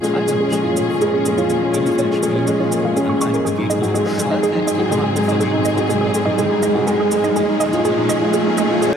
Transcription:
Already playing: string section A#2 F3 C#4 G#4, upright piano G#3 C#4 F4, riser
0.03 upright piano G#3, shaker
0.16 upright piano G#4, synth arpeggio sound C#5
0.28 upright piano G#3, shaker
0.40 upright piano C#4, synth arpeggio sound G#4
0.52 upright piano G#3, synth arpeggio sound G#4, shaker
0.64 upright piano F4
0.76 upright piano G#3, synth arpeggio sound C#5, shaker
0.88 upright piano G#4
1.01 upright piano G#3, synth arpeggio sound G#4, shaker
1.13 upright piano C#4, synth arpeggio sound G#4
1.25 upright piano G#3, shaker
1.38 upright piano F4, synth arpeggio sound C#5, shaker
1.50 upright piano G#3, shaker
1.62 upright piano C#4, synth arpeggio sound G#4
1.74 upright piano G#3, synth arpeggio sound G#4, shaker
1.86 upright piano F4, shaker
1.98 upright piano G#3, synth arpeggio sound C#5, shaker
2.11 upright piano G#4
2.23 upright piano G#3, synth arpeggio sound G#4, shaker
2.35 upright piano C#4, synth arpeggio sound G#4
2.47 upright piano G#3, shaker
2.60 upright piano F4, synth arpeggio sound C#5
2.72 upright piano A#3, shaker
2.84 upright piano G#3, synth arpeggio sound F5
2.97 upright piano C#4, synth arpeggio sound G#4, shaker
3.08 upright piano G#3, synth arpeggio sound C#6
3.21 upright piano G#3, synth arpeggio sound C#6, shaker
3.33 upright piano A#4, shaker
3.44 string section G#2 F#3 C4 G#4, upright piano G#3, synth arpeggio sound G#4, shaker
3.58 upright piano D#4
3.70 upright piano G#3, synth arpeggio sound D#5, shaker
3.82 upright piano F#4, shaker
3.94 upright piano G#3, synth arpeggio sound G#4, shaker
4.06 synth arpeggio sound G#4, upright piano G#4
4.18 upright piano G#3, shaker
4.31 upright piano D#4, synth arpeggio sound D#5
4.43 upright piano G#3, synth arpeggio sound G#4, shaker
4.55 upright piano D#4
4.67 upright piano G#3, synth arpeggio sound D#5, shaker
4.79 upright piano F#4
4.91 upright piano G#3, synth arpeggio sound G#4, shaker
5.04 upright piano G#4, synth arpeggio sound G#4
5.15 upright piano G#3, shaker
5.28 upright piano D#4, synth arpeggio sound D#5, shaker
5.40 upright piano G#3, synth arpeggio sound G#4, shaker
5.52 upright piano D#4
5.65 upright piano G#3, synth arpeggio sound D#5, shaker
5.77 upright piano F#4, shaker
5.89 upright piano G#3, synth arpeggio sound G#4, shaker
6.01 synth arpeggio sound G#4, upright piano G#4
6.14 upright piano G#3, shaker
6.25 upright piano D#4, synth arpeggio sound D#5
6.38 upright piano G#3, synth arpeggio sound G#4, shaker
6.50 upright piano D#4
6.62 upright piano G#3, synth arpeggio sound D#5, shaker
6.75 upright piano F#4
6.87 upright piano G#3, synth arpeggio sound G#4, shaker
6.99 upright piano G#4, synth arpeggio sound G#4
7.11 upright piano G#3, shaker
7.23 upright piano D#4, synth arpeggio sound D#5, shaker
7.35 string section A#2 F3 C#4 G#4, upright piano G#3, synth arpeggio sound G#4, shaker
7.49 upright piano D#4
7.60 upright piano G#3, synth arpeggio sound D#5, shaker
7.73 upright piano F4, shaker
7.85 upright piano G#3, synth arpeggio sound G#4, shaker
7.97 upright piano D#4
8.09 upright piano G#3, synth arpeggio sound D#5, shaker
8.21 upright piano F4
8.33 upright piano G#3, synth arpeggio sound G#4, shaker
8.46 upright piano D#4
8.58 upright piano G#3, synth arpeggio sound D#5, shaker
8.70 upright piano F4
8.82 upright piano G#3, synth arpeggio sound G#4, shaker

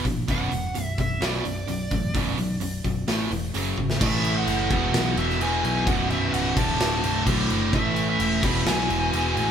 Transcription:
0.05 picked electric bass A#1, distorted electric guitar E2 B2, kick, open hi-hat
0.28 picked electric bass B0, distorted electric guitar B1 F#2 B2, lead electric guitar F#5, kick, open hi-hat
0.51 picked electric bass E1, distorted electric guitar B1 F#2, open hi-hat
0.74 picked electric bass B0, distorted electric guitar B1 F#2, open hi-hat
0.84 lead electric guitar E5
0.98 picked electric bass B0, distorted electric guitar B1 F#2, lead electric guitar E5, kick, open hi-hat
1.21 distorted electric guitar B1 F#2 B2, picked electric bass B1, lead electric guitar D5, snare, open hi-hat
1.45 picked electric bass B0, distorted electric guitar B1 F#2, open hi-hat
1.67 picked electric bass B0, distorted electric guitar B1 F#2, open hi-hat
1.91 picked electric bass A1, distorted electric guitar B1 F#2, kick, open hi-hat
2.14 picked electric bass B0, distorted electric guitar B1 F#2 B2, kick, open hi-hat
2.38 picked electric bass B1, distorted electric guitar B1 F#2, open hi-hat
2.60 picked electric bass B0, distorted electric guitar B1 F#2, open hi-hat
2.84 picked electric bass B0, distorted electric guitar B1 F#2, kick, open hi-hat
3.08 picked electric bass A1, distorted electric guitar A2 E3 A3, snare, open hi-hat
3.31 picked electric bass E1, distorted electric guitar A2 E3, open hi-hat
3.54 picked electric bass F#1, distorted electric guitar F#2 C#3 F#3, open hi-hat
3.78 picked electric bass G#1, distorted electric guitar F#2 C#3, kick
3.90 snare
3.99 picked electric bass A1, distorted electric guitar A2 E3 A3, lead electric guitar E5, kick, crash
4.24 crash
4.38 lead electric guitar F#5
4.47 picked electric bass F#1, crash
4.70 picked electric bass E1, distorted electric guitar E2 B2 E3, lead electric guitar F#5, kick, crash
4.94 picked electric bass B1, snare, crash
5.17 picked electric bass E1, lead electric guitar E5, crash
5.30 snare
5.39 picked electric bass E1, distorted electric guitar E2 B2 E3, lead electric guitar G#5, crash
5.64 picked electric bass B1, lead electric guitar G#5, crash
5.86 picked electric bass B0, distorted electric guitar B1 F#2 B2, lead electric guitar F#5, kick, crash
6.10 picked electric bass B0, lead electric guitar E5, crash
6.33 picked electric bass C#1, lead electric guitar F#5, crash
6.56 picked electric bass D1, distorted electric guitar D2 A2 D3, lead electric guitar A5, kick, crash
6.79 picked electric bass D1, snare, crash
7.03 picked electric bass B0, crash
7.26 picked electric bass B1, distorted electric guitar D2 A2 D3, kick, crash
7.49 picked electric bass F#1, crash
7.72 picked electric bass A1, distorted electric guitar A2 E3 A3, lead electric guitar E5, kick, crash
7.96 crash
8.10 lead electric guitar E5
8.19 picked electric bass E1, crash
8.42 picked electric bass E1, distorted electric guitar E2 B2 E3, lead electric guitar B5, kick, crash
8.66 picked electric bass B1, lead electric guitar G#5, snare, crash
8.89 picked electric bass E1, crash
9.12 picked electric bass E1, distorted electric guitar E2 B2 E3, crash
9.36 picked electric bass A1, lead electric guitar G#5, crash

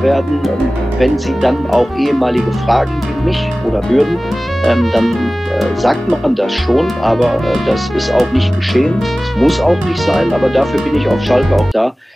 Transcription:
Already playing: upright bass F2, grand piano A#3 C#4 D#4 F#4, trumpet F4
0.12 high conga, high timbale
0.28 high conga, high timbale
0.43 grand piano G#3 C4 D#4 G4, high conga, high timbale
0.59 upright bass A#1, grand piano G#3 C4 D#4 G4, high conga, high timbale
0.75 grand piano G#3 C4 D4 F4, high conga, low timbale
0.92 high conga, low timbale
1.08 upright bass D#2, high conga, low timbale
1.23 grand piano G#3 C4 D4 F4, trumpet A#4, high conga, low timbale
1.40 grand piano G3 A#3 D4 F4, high conga, high timbale
1.58 high conga
1.64 grand piano G3 A#3 D4 F4
1.73 trumpet A4, high conga, high timbale
1.89 upright bass D#2, trumpet G4, high conga
2.06 trumpet F4, high conga, high timbale
2.21 trumpet A4, high conga
2.37 upright bass C2, high conga, high timbale, low timbale
2.53 grand piano G3 A#3 D4 G4, trumpet G4, high conga, high timbale
2.70 trumpet F#4, high conga
2.86 trumpet F4, high conga, high timbale
3.02 grand piano F#3 A#3 D4 D#4, trumpet D#4, high conga, high timbale
3.18 upright bass B1, grand piano F#3 A#3 D4 D#4, high conga
3.34 grand piano G#3 A3 C#4 D#4, high conga, high timbale
3.51 high conga, high timbale
3.67 upright bass A#1, grand piano F5, high conga
3.82 grand piano G#3 A3 C#4 D#4 G#5, high conga, high timbale
3.98 grand piano G#3 C4 C#4 F4, trumpet G#4, high conga, high timbale
4.16 trumpet A#4, high conga
4.22 grand piano G#3 C4 C#4 F4
4.32 trumpet C5, high conga, high timbale
4.48 upright bass F2, trumpet C#5, high conga
4.64 high conga, high timbale
4.81 trumpet A#4, high conga
4.96 upright bass F2, high conga, high timbale
5.11 grand piano G#3 C4 C#4 F4, trumpet G#4, high conga, high timbale
5.29 high conga
5.45 high conga, high timbale
5.60 grand piano G#3 B3 D#4 F4, high conga, high timbale
5.77 upright bass A#1, grand piano G#3 B3 D#4 F4, high conga
5.93 grand piano G#3 B3 D4 F4, high conga, high timbale
6.10 high conga, high timbale
6.42 grand piano G#3 B3 D4 F4, trumpet A#4
6.58 upright bass D#2, trumpet F#4, high conga, high timbale
6.74 trumpet F4, high conga
6.81 grand piano F#3 A#3 C#4 F4
6.90 high conga, high timbale
7.06 upright bass A#1, trumpet D#4, high conga
7.22 trumpet C#4, high conga, low conga, high timbale
7.38 grand piano F#3 A#3 C#4 D#4, trumpet F4, high conga, low conga
7.54 upright bass C#2, high conga, high timbale
7.71 grand piano F#3 A#3 C#4 F#4, trumpet F#4, high conga, high timbale
7.88 trumpet G#4, high conga
7.94 grand piano G#3 B3 D#4 E4
8.03 high conga, high timbale
8.20 high conga, high timbale
8.35 upright bass F#2, grand piano G#3 B3 D#4 E4, high conga
8.53 high conga, high timbale
8.68 grand piano G#3 A#3 C#4 E4, high conga, high timbale
8.83 upright bass B1, grand piano G#3 A#3 C#4 E4, high conga
9.01 trumpet A#4, high conga, high timbale
9.18 trumpet B4, high conga, high timbale
9.34 trumpet A#4, high conga
9.40 grand piano F#3 A#3 C#4 D#4
9.49 high conga, high timbale
9.64 upright bass F#2, trumpet G#4, high conga
9.81 trumpet F#4, high conga, low conga, high timbale
9.96 grand piano F#3 A#3 C#4 D#4, trumpet A#4, high conga, low conga
10.13 upright bass C#2, high conga, high timbale
10.29 grand piano F#3 A#3 C#4 D#4, trumpet G#4, high conga, high timbale
10.47 high conga
10.54 grand piano F3 A#3 B3 D#4
10.62 trumpet A#4, high conga, high timbale
10.78 high conga, high timbale
10.93 upright bass G#1, grand piano F3 A#3 B3 D#4, trumpet B4, high conga
11.11 high conga, high timbale
11.26 grand piano F3 A#3 B3 D#4, trumpet G#4, high conga
11.42 upright bass F#1, grand piano F3 A#3 B3 D#4, low conga, low timbale
11.58 trumpet A#4, low conga, low timbale

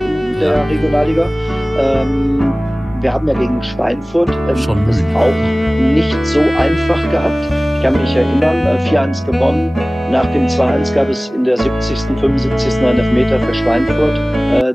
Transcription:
Already playing: fingered electric bass G1, felt piano G3 B3 D4 E4 F#4, alto saxophone F#4
0.54 fingered electric bass A1, felt piano A2 D3 A3 D4 F#5
0.59 alto saxophone G4
1.05 alto saxophone A4
1.24 fingered electric bass A1
1.47 felt piano F#3 A3 D4 F#4
1.93 fingered electric bass A1, felt piano F#3 A3 D4 F#4
2.39 fingered electric bass A1, felt piano A2 G3 A3 C#4 E4
2.87 fingered electric bass A1
3.34 felt piano G3 A3 C#4 E4
4.27 fingered electric bass D2, felt piano D3 A3 D4 E4 F#4 A4
4.76 alto saxophone A3
4.96 fingered electric bass E2
5.19 felt piano A3 D4 E4 F#4 B4
5.66 fingered electric bass D2
6.11 felt piano A3 D4 E4 F#4 B4, alto saxophone E4
6.57 fingered electric bass D2, felt piano A3 D4 E4 F#4 B4
7.03 felt piano A3 D4 E4 F#4 A4, alto saxophone D4
7.49 fingered electric bass D2, alto saxophone D4
7.93 fingered electric bass E2, felt piano E3 G#3 B3 E4 G#4 B4, alto saxophone C#4
8.42 alto saxophone B3
8.63 fingered electric bass F#2
8.85 felt piano G#3 B3 E4 G#4 C#5
9.32 fingered electric bass E2, alto saxophone B3
9.75 felt piano G#3 B3 E4 G#4 C#5
9.80 alto saxophone B3
10.21 fingered electric bass E2, felt piano G#3 B3 E4 G#4 D5
10.67 felt piano G#3 B3 E4 G#4 B4
10.72 alto saxophone G#3
11.58 fingered electric bass A1, felt piano A2 A3 C#4 E4 A4 C#5
12.08 alto saxophone A3
12.27 fingered electric bass B1
12.50 felt piano A3 C#4 E4 A4 E5
12.97 fingered electric bass A1
13.41 felt piano A3 C#4 E4 A4 C#5, alto saxophone E4
13.87 fingered electric bass A1, felt piano A3 E4 A4 B4 C#5, alto saxophone D4
14.32 felt piano A3 C#4 E4 A4 C#5, alto saxophone C#4

